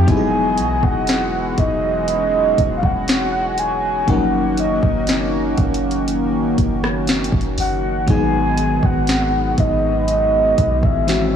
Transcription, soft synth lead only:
0, 0, Header, 1, 2, 480
1, 0, Start_track
1, 0, Key_signature, 5, "minor"
1, 0, Tempo, 1000000
1, 37, Time_signature, 4, 2, 24, 8
1, 5450, End_track
2, 0, Start_track
2, 0, Title_t, "Soft synth lead"
2, 0, Program_c, 0, 80
2, 0, Note_on_c, 0, 79, 114
2, 46, Note_on_c, 0, 80, 114
2, 54, Note_off_c, 0, 79, 0
2, 404, Note_on_c, 0, 78, 107
2, 412, Note_off_c, 0, 80, 0
2, 764, Note_on_c, 0, 75, 102
2, 771, Note_off_c, 0, 78, 0
2, 1001, Note_off_c, 0, 75, 0
2, 1004, Note_on_c, 0, 75, 102
2, 1308, Note_off_c, 0, 75, 0
2, 1332, Note_on_c, 0, 77, 70
2, 1365, Note_on_c, 0, 78, 111
2, 1372, Note_off_c, 0, 77, 0
2, 1725, Note_on_c, 0, 80, 106
2, 1732, Note_off_c, 0, 78, 0
2, 1967, Note_on_c, 0, 78, 97
2, 1974, Note_off_c, 0, 80, 0
2, 2207, Note_on_c, 0, 75, 92
2, 2214, Note_off_c, 0, 78, 0
2, 2682, Note_off_c, 0, 75, 0
2, 3646, Note_on_c, 0, 78, 113
2, 3865, Note_off_c, 0, 78, 0
2, 3888, Note_on_c, 0, 80, 121
2, 4249, Note_on_c, 0, 78, 113
2, 4257, Note_off_c, 0, 80, 0
2, 4607, Note_on_c, 0, 75, 101
2, 4614, Note_off_c, 0, 78, 0
2, 4842, Note_off_c, 0, 75, 0
2, 4848, Note_on_c, 0, 75, 106
2, 5207, Note_on_c, 0, 76, 102
2, 5215, Note_off_c, 0, 75, 0
2, 5450, Note_off_c, 0, 76, 0
2, 5450, End_track
0, 0, End_of_file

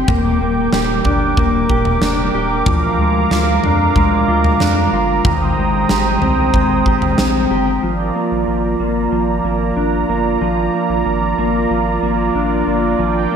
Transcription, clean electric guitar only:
0, 0, Header, 1, 2, 480
1, 0, Start_track
1, 0, Tempo, 645161
1, 62, Time_signature, 4, 2, 24, 8
1, 9935, End_track
2, 0, Start_track
2, 0, Title_t, "Clean electric guitar"
2, 0, Program_c, 0, 27
2, 0, Note_on_c, 0, 63, 52
2, 0, Note_on_c, 0, 67, 61
2, 62, Note_on_c, 0, 58, 78
2, 301, Note_off_c, 0, 58, 0
2, 304, Note_on_c, 0, 58, 59
2, 541, Note_off_c, 0, 67, 0
2, 544, Note_on_c, 0, 67, 60
2, 780, Note_off_c, 0, 63, 0
2, 783, Note_on_c, 0, 62, 64
2, 1021, Note_off_c, 0, 58, 0
2, 1024, Note_on_c, 0, 58, 73
2, 1255, Note_off_c, 0, 67, 0
2, 1264, Note_on_c, 0, 67, 62
2, 1501, Note_off_c, 0, 62, 0
2, 1504, Note_on_c, 0, 62, 52
2, 1736, Note_off_c, 0, 67, 0
2, 1745, Note_on_c, 0, 67, 61
2, 1984, Note_on_c, 0, 53, 78
2, 2032, Note_off_c, 0, 67, 0
2, 2223, Note_off_c, 0, 58, 0
2, 2226, Note_on_c, 0, 56, 60
2, 2248, Note_off_c, 0, 62, 0
2, 2465, Note_on_c, 0, 65, 58
2, 2705, Note_on_c, 0, 62, 63
2, 2942, Note_off_c, 0, 56, 0
2, 2945, Note_on_c, 0, 56, 75
2, 3176, Note_off_c, 0, 65, 0
2, 3184, Note_on_c, 0, 65, 59
2, 3417, Note_off_c, 0, 62, 0
2, 3426, Note_on_c, 0, 62, 54
2, 3661, Note_off_c, 0, 65, 0
2, 3670, Note_on_c, 0, 65, 62
2, 3903, Note_off_c, 0, 53, 0
2, 3909, Note_on_c, 0, 51, 78
2, 3952, Note_off_c, 0, 62, 0
2, 3954, Note_off_c, 0, 65, 0
2, 4145, Note_off_c, 0, 56, 0
2, 4148, Note_on_c, 0, 56, 57
2, 4387, Note_on_c, 0, 67, 58
2, 4627, Note_on_c, 0, 60, 60
2, 4860, Note_off_c, 0, 56, 0
2, 4869, Note_on_c, 0, 56, 67
2, 5100, Note_off_c, 0, 67, 0
2, 5109, Note_on_c, 0, 67, 56
2, 5342, Note_off_c, 0, 60, 0
2, 5351, Note_on_c, 0, 60, 52
2, 5576, Note_off_c, 0, 67, 0
2, 5585, Note_on_c, 0, 67, 57
2, 5820, Note_off_c, 0, 51, 0
2, 5823, Note_on_c, 0, 53, 80
2, 5872, Note_off_c, 0, 67, 0
2, 5873, Note_off_c, 0, 56, 0
2, 5875, Note_off_c, 0, 60, 0
2, 6065, Note_on_c, 0, 58, 60
2, 6302, Note_off_c, 0, 53, 0
2, 6305, Note_on_c, 0, 53, 51
2, 6543, Note_off_c, 0, 58, 0
2, 6546, Note_on_c, 0, 58, 62
2, 6782, Note_off_c, 0, 53, 0
2, 6785, Note_on_c, 0, 53, 63
2, 7023, Note_off_c, 0, 58, 0
2, 7026, Note_on_c, 0, 58, 54
2, 7265, Note_on_c, 0, 62, 63
2, 7506, Note_off_c, 0, 58, 0
2, 7509, Note_on_c, 0, 58, 59
2, 7746, Note_off_c, 0, 53, 0
2, 7749, Note_on_c, 0, 53, 86
2, 7984, Note_off_c, 0, 58, 0
2, 7987, Note_on_c, 0, 58, 61
2, 8223, Note_off_c, 0, 53, 0
2, 8226, Note_on_c, 0, 53, 54
2, 8466, Note_off_c, 0, 58, 0
2, 8469, Note_on_c, 0, 58, 63
2, 8705, Note_off_c, 0, 53, 0
2, 8708, Note_on_c, 0, 53, 69
2, 8945, Note_off_c, 0, 58, 0
2, 8948, Note_on_c, 0, 58, 59
2, 9184, Note_off_c, 0, 62, 0
2, 9187, Note_on_c, 0, 62, 62
2, 9427, Note_off_c, 0, 58, 0
2, 9430, Note_on_c, 0, 58, 58
2, 9662, Note_off_c, 0, 53, 0
2, 9665, Note_on_c, 0, 53, 78
2, 9904, Note_off_c, 0, 58, 0
2, 9907, Note_on_c, 0, 58, 61
2, 9935, Note_off_c, 0, 53, 0
2, 9935, Note_off_c, 0, 58, 0
2, 9935, Note_off_c, 0, 62, 0
2, 9935, End_track
0, 0, End_of_file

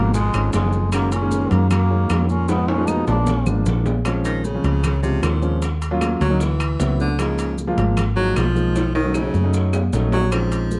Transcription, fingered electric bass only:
0, 0, Header, 1, 2, 480
1, 0, Start_track
1, 0, Tempo, 391389
1, 1138, Time_signature, 4, 2, 24, 8
1, 13235, End_track
2, 0, Start_track
2, 0, Title_t, "Fingered electric bass"
2, 0, Program_c, 0, 33
2, 0, Note_on_c, 0, 32, 93
2, 384, Note_off_c, 0, 32, 0
2, 417, Note_on_c, 0, 32, 76
2, 641, Note_off_c, 0, 32, 0
2, 658, Note_on_c, 0, 30, 92
2, 1783, Note_off_c, 0, 30, 0
2, 1857, Note_on_c, 0, 42, 101
2, 2527, Note_off_c, 0, 42, 0
2, 2574, Note_on_c, 0, 41, 84
2, 3700, Note_off_c, 0, 41, 0
2, 3772, Note_on_c, 0, 34, 89
2, 4219, Note_off_c, 0, 34, 0
2, 4251, Note_on_c, 0, 32, 75
2, 4475, Note_off_c, 0, 32, 0
2, 4491, Note_on_c, 0, 34, 84
2, 5619, Note_off_c, 0, 34, 0
2, 5691, Note_on_c, 0, 37, 90
2, 6363, Note_off_c, 0, 37, 0
2, 6411, Note_on_c, 0, 39, 82
2, 7539, Note_off_c, 0, 39, 0
2, 7612, Note_on_c, 0, 38, 96
2, 8284, Note_off_c, 0, 38, 0
2, 8337, Note_on_c, 0, 37, 88
2, 9463, Note_off_c, 0, 37, 0
2, 9536, Note_on_c, 0, 32, 92
2, 10207, Note_off_c, 0, 32, 0
2, 10260, Note_on_c, 0, 35, 83
2, 11386, Note_off_c, 0, 35, 0
2, 11456, Note_on_c, 0, 42, 87
2, 12128, Note_off_c, 0, 42, 0
2, 12179, Note_on_c, 0, 34, 84
2, 13235, Note_off_c, 0, 34, 0
2, 13235, End_track
0, 0, End_of_file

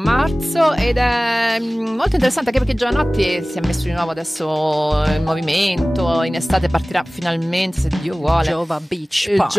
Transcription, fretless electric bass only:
0, 0, Header, 1, 2, 480
1, 0, Start_track
1, 0, Tempo, 714286
1, 39, Time_signature, 4, 2, 24, 8
1, 5768, End_track
2, 0, Start_track
2, 0, Title_t, "Fretless electric bass"
2, 0, Program_c, 0, 35
2, 42, Note_on_c, 0, 28, 93
2, 243, Note_off_c, 0, 28, 0
2, 524, Note_on_c, 0, 33, 74
2, 724, Note_off_c, 0, 33, 0
2, 1383, Note_on_c, 0, 32, 78
2, 1466, Note_off_c, 0, 32, 0
2, 1722, Note_on_c, 0, 32, 89
2, 1838, Note_off_c, 0, 32, 0
2, 1963, Note_on_c, 0, 31, 103
2, 2163, Note_off_c, 0, 31, 0
2, 2445, Note_on_c, 0, 35, 77
2, 2645, Note_off_c, 0, 35, 0
2, 3304, Note_on_c, 0, 31, 84
2, 3504, Note_off_c, 0, 31, 0
2, 3886, Note_on_c, 0, 36, 109
2, 4085, Note_off_c, 0, 36, 0
2, 4366, Note_on_c, 0, 38, 80
2, 4565, Note_off_c, 0, 38, 0
2, 5225, Note_on_c, 0, 36, 80
2, 5307, Note_off_c, 0, 36, 0
2, 5563, Note_on_c, 0, 36, 89
2, 5679, Note_off_c, 0, 36, 0
2, 5768, End_track
0, 0, End_of_file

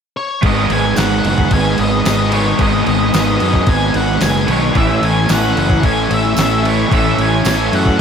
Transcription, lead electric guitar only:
0, 0, Header, 1, 2, 480
1, 0, Start_track
1, 0, Tempo, 540054
1, 380, Time_signature, 4, 2, 24, 8
1, 7113, End_track
2, 0, Start_track
2, 0, Title_t, "Lead electric guitar"
2, 0, Program_c, 0, 29
2, 150, Note_on_c, 0, 73, 80
2, 392, Note_off_c, 0, 73, 0
2, 406, Note_on_c, 0, 75, 100
2, 637, Note_on_c, 0, 80, 106
2, 640, Note_off_c, 0, 75, 0
2, 863, Note_off_c, 0, 80, 0
2, 867, Note_on_c, 0, 78, 96
2, 1111, Note_off_c, 0, 78, 0
2, 1124, Note_on_c, 0, 78, 104
2, 1336, Note_off_c, 0, 78, 0
2, 1367, Note_on_c, 0, 80, 112
2, 1599, Note_on_c, 0, 75, 105
2, 1601, Note_off_c, 0, 80, 0
2, 1822, Note_off_c, 0, 75, 0
2, 1833, Note_on_c, 0, 75, 88
2, 2072, Note_off_c, 0, 75, 0
2, 2076, Note_on_c, 0, 73, 73
2, 2316, Note_off_c, 0, 73, 0
2, 2323, Note_on_c, 0, 75, 102
2, 2552, Note_off_c, 0, 75, 0
2, 2563, Note_on_c, 0, 75, 94
2, 2799, Note_off_c, 0, 75, 0
2, 2813, Note_on_c, 0, 75, 102
2, 3282, Note_on_c, 0, 80, 122
2, 3291, Note_off_c, 0, 75, 0
2, 3519, Note_off_c, 0, 80, 0
2, 3524, Note_on_c, 0, 78, 97
2, 3756, Note_off_c, 0, 78, 0
2, 3759, Note_on_c, 0, 80, 94
2, 3998, Note_off_c, 0, 80, 0
2, 4009, Note_on_c, 0, 73, 79
2, 4240, Note_off_c, 0, 73, 0
2, 4244, Note_on_c, 0, 76, 99
2, 4480, Note_off_c, 0, 76, 0
2, 4484, Note_on_c, 0, 80, 96
2, 4720, Note_off_c, 0, 80, 0
2, 4731, Note_on_c, 0, 78, 106
2, 4941, Note_off_c, 0, 78, 0
2, 4969, Note_on_c, 0, 78, 102
2, 5202, Note_off_c, 0, 78, 0
2, 5205, Note_on_c, 0, 80, 99
2, 5441, Note_off_c, 0, 80, 0
2, 5454, Note_on_c, 0, 76, 102
2, 5685, Note_off_c, 0, 76, 0
2, 5703, Note_on_c, 0, 76, 88
2, 5929, Note_off_c, 0, 76, 0
2, 5933, Note_on_c, 0, 73, 87
2, 6164, Note_off_c, 0, 73, 0
2, 6176, Note_on_c, 0, 76, 97
2, 6405, Note_off_c, 0, 76, 0
2, 6412, Note_on_c, 0, 80, 109
2, 6888, Note_off_c, 0, 80, 0
2, 6892, Note_on_c, 0, 78, 90
2, 7113, Note_off_c, 0, 78, 0
2, 7113, End_track
0, 0, End_of_file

